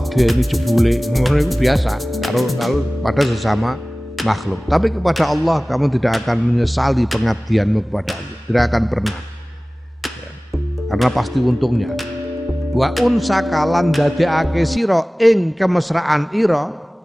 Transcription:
0.05 0.17 F4 medium
0.05 cabasa soft
0.18 0.47 A1 loud
0.18 cabasa soft
0.29 kick loud
0.29 clap loud
0.29 cabasa medium
0.43 cabasa medium
0.53 0.62 D2 loud
0.53 0.61 C4 medium
0.53 cabasa medium
0.67 0.77 D5 medium
0.67 cabasa soft
0.78 0.90 F4 loud
0.78 kick loud
0.78 cabasa medium
0.92 cabasa medium
1.02 1.14 A4 medium
1.02 cabasa medium
1.15 1.44 A1 loud
1.15 1.26 D4 medium
1.15 cabasa medium
1.26 kick loud
1.26 clap loud
1.26 cabasa medium
1.40 1.50 D4 medium
1.40 cabasa medium
1.51 2.01 A1 loud
1.51 1.63 F4 medium
1.51 cabasa medium
1.65 cabasa soft
1.75 1.82 D4 medium
1.75 kick loud
1.75 cabasa medium
1.89 cabasa medium
2.00 2.24 D2 medium
2.00 2.12 A4 medium
2.00 cabasa medium
2.13 2.19 A3 medium
2.13 cabasa soft
2.24 2.37 A4 loud
2.24 clap loud
2.24 cabasa medium
2.37 snare medium
2.37 cabasa medium
2.49 2.60 A4 medium
2.49 mid tom medium
2.49 cabasa medium
2.62 2.72 F4 medium
2.62 snare medium
2.62 cabasa soft
2.73 4.66 D2 medium
3.22 clap loud
4.19 clap loud
4.68 6.61 D2 medium
5.17 clap loud
6.14 clap loud
6.63 8.56 D2 medium
7.12 clap loud
8.09 clap loud
8.58 10.51 D2 medium
9.07 clap loud
10.05 clap loud
10.53 12.46 D2 medium
10.53 10.65 F4 medium
10.78 10.90 A4 medium
10.91 11.01 D4 medium
11.02 clap loud
11.15 11.25 D4 medium
11.27 11.39 F4 medium
11.51 11.58 D4 medium
11.75 11.83 C4 medium
11.89 11.99 D5 medium
12.00 12.12 F4 loud
12.00 clap loud
12.24 12.36 A4 medium
12.37 12.47 D4 medium
12.49 14.42 D2 medium
12.62 12.72 D4 medium
12.73 12.85 F4 medium
12.97 13.05 D4 medium
12.97 clap loud
13.22 13.29 C4 medium
13.35 13.45 D5 medium
13.46 13.58 F4 medium
13.71 13.82 A4 medium
13.84 13.94 D4 medium
13.95 clap medium
14.08 14.18 D4 medium
14.19 14.31 F4 medium
14.44 14.77 D2 medium
14.44 14.51 D4 medium
14.68 14.75 C4 medium

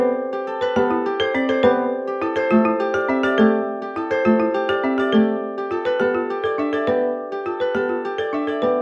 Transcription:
0.00 0.31 G4 medium
0.00 0.46 A4 medium
0.00 0.61 B4 medium
0.00 1.19 C5 medium
0.00 1.33 D5 medium
0.00 1.75 E5 medium
0.33 1.05 G4 medium
0.47 0.76 A4 medium
0.61 0.80 B4 medium
0.61 1.95 B4 medium
0.76 0.95 B3 medium
0.76 0.95 G4 medium
0.76 2.21 A4 medium
0.91 1.10 E4 medium
1.06 1.63 G4 medium
1.20 1.39 A4 medium
1.20 1.48 C5 medium
1.34 1.53 C4 medium
1.34 2.93 D5 medium
1.49 1.68 A4 medium
1.49 2.35 C5 medium
1.63 1.82 B3 medium
1.63 1.95 G4 medium
1.63 1.82 B4 medium
2.07 2.79 G4 medium
2.22 2.41 E4 medium
2.22 2.50 A4 medium
2.36 2.55 A4 medium
2.36 4.09 C5 medium
2.51 2.70 A3 medium
2.51 2.70 F4 medium
2.51 3.96 A4 medium
2.65 2.84 E4 medium
2.80 3.38 G4 medium
2.94 3.13 G4 medium
2.94 3.23 D5 medium
3.09 3.28 C4 medium
3.09 4.83 E5 medium
3.23 3.42 G4 medium
3.23 4.68 D5 medium
3.38 3.57 A3 medium
3.38 3.81 G4 medium
3.38 3.57 A4 medium
3.82 4.53 G4 medium
3.96 4.15 E4 medium
3.96 4.24 A4 medium
4.11 4.30 A4 medium
4.11 5.44 C5 medium
4.25 4.45 A3 medium
4.25 4.44 F4 medium
4.25 5.70 A4 medium
4.40 4.59 E4 medium
4.54 5.13 G4 medium
4.69 4.88 G4 medium
4.69 4.98 D5 medium
4.84 5.03 C4 medium
4.84 5.45 E5 medium
4.98 5.17 G4 medium
4.98 6.44 D5 medium
5.12 5.32 A3 medium
5.12 5.56 G4 medium
5.12 5.32 A4 medium
5.58 6.29 G4 medium
5.71 5.90 F4 medium
5.71 5.99 A4 medium
5.85 6.05 B4 medium
5.85 7.60 B4 medium
6.00 6.19 B3 medium
6.00 6.19 G4 medium
6.00 7.45 A4 medium
6.14 6.34 F4 medium
6.30 6.87 G4 medium
6.44 6.63 A4 medium
6.44 6.73 D5 medium
6.58 6.77 D4 medium
6.58 8.33 E5 medium
6.73 6.92 A4 medium
6.73 8.18 D5 medium
6.87 7.07 B3 medium
6.87 7.31 G4 medium
6.87 7.06 B4 medium
7.32 8.04 G4 medium
7.46 7.65 F4 soft
7.46 7.75 A4 medium
7.60 7.79 B4 medium
7.60 8.81 B4 medium
7.75 7.94 B3 medium
7.75 7.94 G4 medium
7.75 8.81 A4 medium
7.89 8.08 F4 soft
8.05 8.62 G4 medium
8.18 8.38 A4 medium
8.18 8.47 D5 medium
8.33 8.52 D4 soft
8.33 8.81 E5 soft
8.47 8.67 A4 medium
8.47 8.81 D5 medium
8.62 8.81 B3 medium
8.62 8.81 G4 medium
8.62 8.81 B4 medium

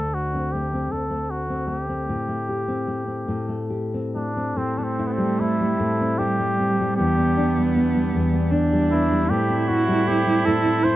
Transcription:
0.00 0.90 D2 medium
0.00 0.54 A3 soft
0.00 0.34 D4 soft
0.00 0.16 A4 medium
0.14 0.54 F#4 medium
0.35 0.73 C4 soft
0.52 1.10 A3 soft
0.52 0.93 G4 medium
0.73 1.49 C4 soft
0.92 2.15 D2 medium
0.92 1.32 A4 medium
1.10 1.67 A3 soft
1.30 1.69 F#4 medium
1.50 1.89 C4 soft
1.67 2.28 A3 soft
1.67 1.80 F#4 medium
1.80 3.71 G4 medium
1.89 2.68 C4 soft
2.09 3.27 A2 medium
2.28 2.87 A3 soft
2.49 3.70 G4 soft
2.68 3.07 C4 soft
2.87 3.48 A3 soft
3.08 3.94 C4 soft
3.28 4.55 A2 medium
3.49 4.15 A3 soft
3.70 4.99 G4 soft
3.94 4.36 C4 soft
4.15 4.77 A3 soft
4.15 4.59 D4 medium
4.37 4.78 C4 soft
4.55 5.78 A2 medium
4.55 6.95 G3 medium
4.55 6.15 A3 medium
4.55 6.94 C4 medium
4.55 4.80 C4 medium
4.55 6.94 A4 medium
4.78 5.39 C4 soft
4.78 4.85 D4 soft
4.84 5.08 C4 medium
4.99 6.19 E4 medium
5.07 5.14 B3 soft
5.13 5.41 C4 medium
5.18 5.60 G3 soft
5.40 6.00 C4 soft
5.40 6.20 E4 medium
5.61 6.39 G3 soft
5.79 6.97 A2 medium
6.01 6.58 C4 soft
6.18 6.98 G3 medium
6.18 7.37 E4 medium
6.18 6.95 G4 medium
6.40 6.80 G3 medium
6.60 7.05 C4 medium
6.80 7.58 G3 soft
6.96 8.13 E2 medium
6.96 9.26 E3 medium
6.96 8.52 B3 medium
6.96 9.26 D4 medium
6.96 7.70 G4 medium
6.96 9.26 G4 medium
7.18 7.75 B3 medium
7.37 8.51 D4 medium
7.58 7.95 G3 medium
7.76 8.32 B3 medium
7.95 8.72 G3 medium
8.15 9.29 E2 medium
8.34 8.91 B3 medium
8.51 9.29 D4 medium
8.51 9.36 D4 medium
8.72 9.11 G3 medium
8.92 9.37 B3 medium
8.92 9.31 E4 medium
9.11 9.88 G3 medium
9.28 10.45 A2 medium
9.28 10.95 G3 medium
9.28 10.95 C4 medium
9.28 10.95 E4 loud
9.28 9.58 G4 loud
9.28 10.95 A4 medium
9.50 10.07 C4 medium
9.58 9.69 G4 medium
9.68 10.84 E4 medium
9.68 10.09 F#4 medium
9.88 10.25 G3 medium
10.07 10.64 C4 medium
10.07 10.47 G4 loud
10.26 10.95 G3 medium
10.46 10.95 A2 medium
10.46 10.85 A4 medium
10.65 10.95 C4 medium
10.84 10.95 E4 medium
10.84 10.95 C5 loud

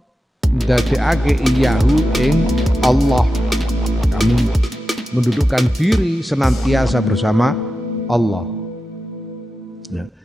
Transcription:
0.43 0.76 A1 loud
0.43 4.51 A3 medium
0.43 4.51 E4 medium
0.43 4.51 B4 medium
0.43 kick loud
0.43 closed hi-hat loud
0.61 snare soft
0.61 closed hi-hat medium
0.78 2.14 A1 loud
0.78 snare loud
0.78 closed hi-hat loud
0.86 snare medium
0.86 closed hi-hat soft
0.95 closed hi-hat medium
1.12 closed hi-hat loud
1.29 kick loud
1.29 closed hi-hat medium
1.38 closed hi-hat soft
1.46 snare loud
1.46 closed hi-hat loud
1.55 snare soft
1.63 snare medium
1.63 open hi-hat medium
1.72 closed hi-hat soft
1.81 kick loud
1.81 closed hi-hat medium
1.89 snare soft
1.98 snare soft
1.98 closed hi-hat medium
2.15 2.48 E1 loud
2.15 snare loud
2.15 closed hi-hat loud
2.23 snare medium
2.23 closed hi-hat soft
2.32 closed hi-hat medium
2.49 2.82 B1 loud
2.49 closed hi-hat medium
2.58 snare medium
2.66 kick loud
2.66 closed hi-hat medium
2.75 closed hi-hat soft
2.83 3.16 A1 loud
2.83 snare loud
2.83 closed hi-hat loud
2.92 kick medium
3.01 open hi-hat medium
3.09 closed hi-hat soft
3.18 3.51 A1 loud
3.18 kick loud
3.18 closed hi-hat medium
3.35 snare soft
3.35 closed hi-hat medium
3.52 4.54 A1 loud
3.52 snare loud
3.52 closed hi-hat medium
3.61 snare medium
3.61 closed hi-hat soft
3.69 closed hi-hat medium
3.86 closed hi-hat loud
4.03 kick loud
4.03 closed hi-hat medium
4.12 closed hi-hat soft
4.21 snare loud
4.21 closed hi-hat medium
4.29 snare soft
4.38 snare medium
4.38 open hi-hat medium
4.46 closed hi-hat soft
4.55 kick loud
4.55 closed hi-hat medium
4.63 snare soft
4.72 snare soft
4.72 closed hi-hat medium
4.89 snare loud
4.89 closed hi-hat medium
4.98 snare medium
4.98 closed hi-hat soft
5.06 closed hi-hat medium
5.23 closed hi-hat medium
5.32 snare medium
5.41 kick loud
5.41 closed hi-hat medium
5.49 closed hi-hat soft
5.58 snare loud
5.58 closed hi-hat medium
5.66 kick medium
5.75 open hi-hat medium
5.84 closed hi-hat soft
5.92 6.02 A1 loud
5.92 9.42 A3 medium
5.92 9.42 E4 medium
5.92 9.42 B4 medium
5.92 kick loud
5.92 snare medium
6.43 6.91 A1 loud
6.43 kick loud
6.43 crash medium

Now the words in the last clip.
ndadekake iyahu ing Allah. Kamu mendudukkan diri senantiasa bersama Allah. Ya.